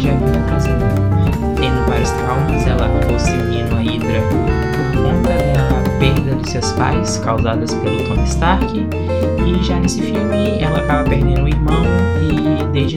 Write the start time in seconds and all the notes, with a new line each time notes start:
Already playing: C3 C4
0.04 C2 F4 A4, high bongo, low bongo, high conga, claves
0.19 G3 E4 G4, high bongo, high conga
0.34 A#2 A#3, high bongo, high conga
0.50 E3 E4, high conga
0.65 high bongo, high conga, claves
0.80 G2 G3 G4, high bongo
0.96 high bongo, high conga
1.11 E3 E4, high bongo, high conga
1.26 C2 A#3 A#4, high bongo, low bongo, high conga, claves
1.42 G3 G4, high bongo, high conga
1.57 G4 A#4, high bongo, claves
1.72 A#3 A#4
1.87 G3 G4 A4 C5, high bongo, high conga
2.02 E2 A#2 A#3 G4 A#4, high bongo, high conga, claves
2.18 high bongo, high conga
2.33 E3 E4, high bongo, high conga
2.48 A#1 A4, high bongo, low bongo, high conga, claves
2.52 F4
2.63 F3 F4 G4, high bongo, high conga
2.67 E4
2.79 A#2 A#3 C4 F4, high bongo, high conga
2.94 D3 D4, high conga
3.09 D4 F4, high bongo, high conga, claves
3.24 F2 F3 F4 G#4, high bongo, high conga
3.40 high bongo, high conga
3.55 D3 D4, high bongo, high conga
3.70 F2 A#3 A#4, high bongo, low bongo, high conga, claves
3.85 D#3 D#4, high bongo, high conga
4.00 A4 C5, high bongo, high conga, claves
4.16 A3 A4
4.30 D#3 D#4 F4 A4, high bongo, high conga
4.47 D2 A2 A3 F#4 A4, high bongo, high conga, claves
4.62 high bongo
4.78 C3 C4, high bongo, high conga
4.93 G1 G4 C5, high bongo, low bongo, high conga, claves
5.09 F3 F4 A4 C5, high bongo, high conga
5.24 A#2 A#3 C5 F5, high bongo, high conga
5.39 D3 D4, high bongo
5.55 A#4 D5, high bongo, claves
5.70 C2 G3 G4 A4 C5, low bongo, low conga
5.85 low bongo, low conga
6.00 E3 E4, low conga
6.15 F2 A#3 A#4, low bongo, low conga, claves
6.31 D#3 D#4, low bongo, low conga
6.47 F4, high bongo, high conga, claves
6.62 A3 G4 A4 A5, high conga
6.77 D#3 D#4 D#5, high bongo, high conga
6.92 A2 A3 D#4 A4, high bongo, high conga, low conga, claves
7.08 high bongo, high conga, low conga
7.23 C3 C4 C5, high bongo, high conga
7.38 F2, high bongo, low bongo, high conga, claves
7.53 D#3 D#4 D#5, high bongo, high conga
7.69 A2 A3 G4 A4, high bongo, high conga
7.84 C3 C4 A4 C5, high conga
7.99 high bongo, high conga, claves
8.14 C2 D#3 D#4 F4 D#5, high bongo, high conga
8.30 high bongo, high conga
8.45 C3 C4 C5, high bongo, high conga
8.60 F2 A3 A4 A5, high bongo, low bongo, high conga, claves
8.76 D#3 D#4 D#5, high bongo, high conga
8.92 A4, high bongo, claves
9.06 A3 A4 C5 A5, high conga
9.21 D#3 D#4 D#5, high bongo, high conga
9.37 C2 A2 A3 A4, high bongo, high conga, low conga, claves
9.52 high bongo, high conga
9.68 C3 C4 C5, high bongo, high conga
9.83 F2, high bongo, low bongo, high conga, claves
9.99 D#3 D#4 D#5, high bongo, high conga
10.15 A2 A3 A4 D5, high bongo
10.29 C3 C4 C5 D#5, high conga
10.45 high bongo, high conga, claves
10.61 C2 D#3 D#4 D5, high conga
10.75 low bongo, high conga
10.91 C3 C4 C5, low bongo, high conga
11.06 A#1 A3 A4 A5, low bongo, high conga, claves
11.21 F3 F4 F5, low bongo, high conga
11.36 high bongo, high conga, claves
11.53 A#3 A#4 A#5, high conga
11.68 F3 F4 G#4 F5, high bongo, high conga
11.83 F2 A#2 A#3 A#4, high bongo, high conga, low conga, claves
11.99 high bongo, high conga
12.14 D3 D4 D5, high bongo, high conga
12.29 F2 G4, high bongo, low bongo, high conga, claves
12.44 D#3 D#4 D#5, high bongo, high conga
12.60 A2 A3 A4, high bongo
12.75 C3 C4 C5, high conga